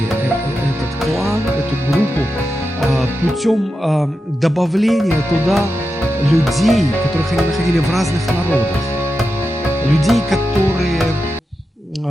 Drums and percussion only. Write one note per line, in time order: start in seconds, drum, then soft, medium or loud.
0.11 cajon bass medium
0.11 cajon slap medium
0.56 cajon bass medium
1.01 cajon bass medium
1.01 cajon slap loud
1.47 cajon bass medium
1.93 cajon bass loud
1.93 cajon slap medium
2.38 cajon bass medium
2.83 cajon bass loud
2.83 cajon slap loud
3.29 cajon bass medium
3.29 cajon slap medium
4.65 cajon slap medium
4.77 cajon slap medium
4.88 cajon slap medium
5.00 cajon slap medium
5.11 cajon bass loud
5.57 cajon bass loud
5.57 cajon slap loud
6.02 cajon bass loud
6.47 cajon bass loud
6.47 cajon slap loud
6.70 cajon bass medium
6.93 cajon slap soft
7.38 cajon bass loud
7.38 cajon slap loud
7.84 cajon bass medium
8.28 cajon bass loud
8.28 cajon slap loud
8.74 cajon bass loud
9.19 cajon bass loud
9.19 cajon slap loud
9.65 cajon bass medium
10.09 cajon bass loud
10.09 cajon slap loud
10.55 cajon bass loud
11.01 cajon bass loud
11.01 cajon slap loud